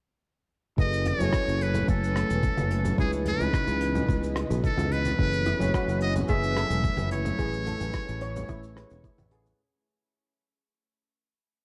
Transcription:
0.77 F#1 E3 F#3 A3 C#4 E4 G#4 A4 B4 D#5 G#5, kick, shaker
0.93 shaker
1.05 C#5, closed hi-hat, high conga
1.18 F#1 F#3 C#4 E4 A4 G#5, low conga, shaker
1.23 C#5
1.32 kick, cross-stick, shaker
1.48 F#1, shaker
1.61 B4, closed hi-hat
1.74 low conga, shaker
1.88 F#1 A4, kick, shaker
2.04 shaker
2.16 cross-stick, closed hi-hat
2.30 E1, shaker
2.43 kick, shaker
2.58 F#1, high conga, shaker
2.71 closed hi-hat
2.85 low conga, shaker
2.97 C#2 C#3 B3 C#4 D#4 E4 G#4 B4 D#5, kick, shaker
3.13 shaker
3.26 B4, closed hi-hat, high conga
3.39 C#2 C#3 C#4 D#4 E4, low conga, shaker
3.43 B4
3.54 kick, cross-stick, shaker
3.67 C#2, shaker
3.81 closed hi-hat
3.95 low conga, shaker
4.09 C#2, kick, shaker
4.23 shaker
4.36 cross-stick, closed hi-hat
4.50 B1, shaker
4.64 A4, kick, shaker
4.77 C#2, high conga, shaker
4.92 B4, closed hi-hat
5.05 low conga, shaker
5.18 F#1 F#3 A3 C#4 E4 G#4 A4 B4 G#5, kick, shaker
5.33 shaker
5.46 E4, closed hi-hat, high conga
5.59 F#1 F#3 A3 C#4 E4 G#5, low conga, shaker
5.63 C#5
5.74 F#4, kick, cross-stick, shaker
5.88 F#1, shaker
6.00 D#5, closed hi-hat
6.15 low conga, shaker
6.28 F#1 G#4 E5, kick, shaker
6.43 shaker
6.57 A4, cross-stick, closed hi-hat
6.70 E1, shaker
6.84 kick, shaker
6.97 F#1, high conga, shaker
7.11 E4 C#5, closed hi-hat
7.25 low conga, shaker
7.38 A1 A3 C#4 E4 G#4 B4 C#5, kick, shaker
7.53 shaker
7.66 A4, closed hi-hat, high conga
7.78 A1 A3 E4 B4 G#5, low conga, shaker
7.82 C#5
7.93 kick, cross-stick, shaker
8.08 A1, shaker
8.21 C#5, closed hi-hat
8.36 low conga, shaker
8.49 A1 E4, kick, shaker
8.63 shaker
8.76 A3 E4 G#4 B4 C#5, cross-stick, closed hi-hat
8.90 E1, shaker
9.04 E4, kick, shaker
9.18 A1, high conga, shaker
9.30 A3 E4 G#4 B4 F#5, closed hi-hat
9.46 low conga, shaker

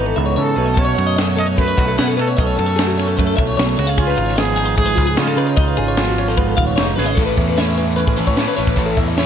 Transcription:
Already playing: G#1 E3 B3 D#4 F#4
0.06 A4
0.16 C#2 G#2 B3 E5
0.26 C#5
0.36 C#3 A4 C#5
0.46 A4
0.56 B1 B2 F#3 A3 C#4 B4
0.66 D#5
0.74 A4, kick, ride
0.78 C#4 C#5
0.85 C#5
0.95 F#2 F#5, ride
1.07 D#5
1.16 F#3 A3 D#5, snare, ride
1.26 C#5
1.37 C#4 A4 D#5, ride
1.47 C#5
1.57 F#2 A3 A4 B4, kick, ride
1.68 C#5
1.77 B1 F#4, kick, ride
1.88 A4
1.98 B2 C#4 B4 F#5, snare, ride
2.08 A4
2.17 B2 C#4 A4 B4, ride
2.27 C#5
2.37 B1 C#4 A4 D#5, kick, ride
2.47 C#5
2.57 F#2 A4, ride
2.66 C#5
2.76 F#3 A3 G#4, snare, ride
2.87 F#4
2.97 C#4 C#5, snare, ride
3.08 A4
3.17 F#2 A3 B4, kick, ride
3.27 A4
3.37 B1 A2 E5, kick, ride
3.47 C#5
3.57 B1 B2 C#5, snare, ride
3.67 A4
3.77 C#2 C#3 F#4 C#5, ride
3.87 G#4 F5
3.98 C#4 F4 G#4, kick, ride
4.07 D#4 B4
4.17 G#1 F5, ride
4.26 C#5, snare
4.36 F3 B3 G#4 D#5, snare, ride
4.46 B4, snare
4.56 D#4 G#4, ride
4.66 B4
4.75 G#2 A3 G#4, kick, ride
4.86 B3 B4
4.96 C#2 F4, kick, ride
5.07 G#4
5.17 C#3 C#4 F4 D#5, snare, ride
5.27 D#4 A4
5.36 C#3 D#4 B4, ride
5.47 C#5
5.57 C#2 D#4 F4 D#5, kick, ride
5.68 B4
5.77 G#1 G#4, ride
5.88 C#5
5.97 F3 B3 G#4, snare, ride
6.08 F#4, snare
6.18 C#4 C#5, ride
6.28 D#4 A4, snare
6.37 G#2 B3 B4, kick, ride
6.47 A4
6.57 D#1 F5, kick, ride
6.67 C#5
6.76 F1 D#4 C#5, snare, ride
6.86 G#4
6.96 G#1 C#3 G#4 B4, snare
7.06 D#5
7.15 A1 A2 E3 A4, kick, closed hi-hat
7.20 A3 C#4 E4 A4
7.26 B4
7.36 E2 E3 G#4, kick, closed hi-hat
7.48 B4
7.58 A3 C#4 E4 A4 E5, snare, closed hi-hat
7.67 C#5
7.77 E3 B4, closed hi-hat
7.86 G#4
7.96 C#4 B4, closed hi-hat
8.07 A1 G#4, kick
8.16 A1 E3 A3 C#4 E4 A4 B4, closed hi-hat
8.27 A2 C#5, kick
8.36 A2 E3 A3 C#4 E4 A4, snare, closed hi-hat
8.48 B4
8.56 A1 A3 C#4 E4 A4 B4 C#5, closed hi-hat
8.67 A1 B4, kick
8.76 A1 A2 E3 A3 C#4 E4 A4 C#5, kick, closed hi-hat
8.86 A4
8.97 E2 E3 E5, kick, closed hi-hat
9.08 D#5
9.17 A3 C#4 E4 A4 C#5, snare, closed hi-hat

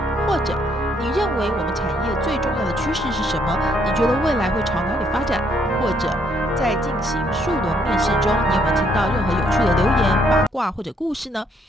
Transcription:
Already playing: C#1 C#2 C#4 A#4
0.16 C#3 G#4
0.36 A#3
0.57 F3
0.77 C#4
0.96 C#1 C#2 A#4
1.16 A#3
1.34 G3
1.55 D#4
1.74 C#3
1.94 A#3
2.15 G3 C#5
2.35 D#4
2.55 C1 C2 C5
2.75 D#4
2.94 G#3
3.13 D#4
3.34 C3
3.53 D#4 C#5
3.73 G#3 D#5
3.92 D#4
4.11 C#1 C#2 C#5
4.31 A#3
4.51 G#3
4.70 F4
4.90 G#2
5.10 A#3
5.29 G#3
5.49 F4 A#4
5.68 D#1 D#2 C5
5.88 A#3
6.07 G3
6.28 D#4
6.48 A#2 A#4
6.67 A#3
6.87 G3
7.05 D#4
7.26 C#1 C#2 C#5
7.46 A#3
7.65 G3
7.85 D#4 F5
8.05 C#3 G5
8.25 A#3 G#5
8.44 G3 A#5
8.65 D#4 G5
8.84 C1 C2 G#5
9.05 C4
9.25 G#3
9.45 D#4 F5
9.65 C3 G5
9.85 C4 G#5
10.03 G#3 G5
10.23 D#4 D#5
10.43 C#1 C#2 F5

